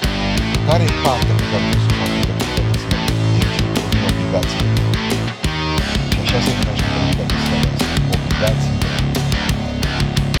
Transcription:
0.03 G1 G2, kick, ride
0.36 A1 A2, kick, ride
0.54 A1 A2, kick
0.71 A1 A2, kick, ride
0.87 D#2 D#3, kick
1.05 snare, ride
1.22 A1 A2, kick
1.39 A1 A2, kick, ride
1.73 A1 A2, kick, ride
1.90 A1 A2, kick
2.06 ride
2.23 A1 A2, kick
2.40 B1 B2, snare, ride
2.57 A1 A2, kick
2.74 A1 A2, kick, ride
2.91 A1 A2, kick
3.08 A1 A2, kick, ride
3.42 A1 A2, kick, ride
3.59 A1 A2, kick
3.75 A1 A2, snare, ride
3.92 A1 A2, kick
4.09 A1 A2, kick, ride
4.43 A1 A2, kick, ride
4.60 A1 A2, kick
4.77 A1 A2, kick, ride
4.93 A1 A2, kick
5.10 A1 A2, snare, ride
5.27 muted picked electric bass stroke, muted distorted electric guitar stroke
5.44 D#2 D#3, kick, ride
5.78 C#1 C#2, kick, crash
5.95 C#1 C#2, kick
6.12 C#1 C#2, kick, ride
6.28 G1 G2, kick
6.46 snare, ride
6.61 C#1 C#2, kick
6.79 C#1 C#2, kick, ride
7.12 C#1 C#2, kick, ride
7.30 D1 D2, kick
7.46 ride
7.63 C#1 C#2, kick
7.79 E1 E2, snare, ride
7.96 C#1 C#2, kick
8.13 C#1 C#2, kick, ride
8.30 D1 D2, kick
8.47 C#1 C#2, kick, ride
8.82 C#1 C#2, kick, ride
8.99 C#1 C#2, kick
9.15 C#1 C#2, snare, ride
9.32 D1 D2, kick
9.49 C#1 C#2, kick, ride
9.83 C#1 C#2, kick, ride
10.00 C#1 C#2, kick
10.17 C#1 C#2, kick, ride
10.34 D1, kick

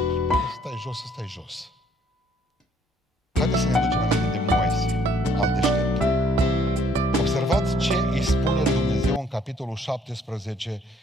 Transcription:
Already playing: E1 F#4 B4 B5
0.00 D4
0.30 B5, kick, crash
3.36 B1 B2 F#3 A3 D4 A4, kick, shaker
3.54 E5
3.74 A3 D4 A4 F#5, shaker
3.92 A1 D5
4.11 F#3 A3 D4 A4 F#5, snare, clap, shaker
4.49 A1 D5 F#5, kick, shaker
4.70 shaker
4.89 shaker
5.06 E5
5.25 B1 A3 D4 A4, clap, shaker
5.43 F#5
5.63 F#3 A3 D4 A4 D5, snare, clap, shaker
6.00 C2 C4 E4 G4 E5, shaker
6.38 C3 E3 C4 E4 G4 E5, kick, shaker
6.76 C4 E4 G4, shaker
6.95 C2 D5, shaker
7.13 E3 C4 E4 G4, snare, clap, shaker
7.52 B1 E5, kick, shaker
7.90 D5, shaker
8.27 C2 C4 E4 G4, kick, clap, shaker
8.47 C5
8.66 E3 C4 E4 G4, snare, clap, shaker
9.04 B1 B3 D4 G4, kick, shaker

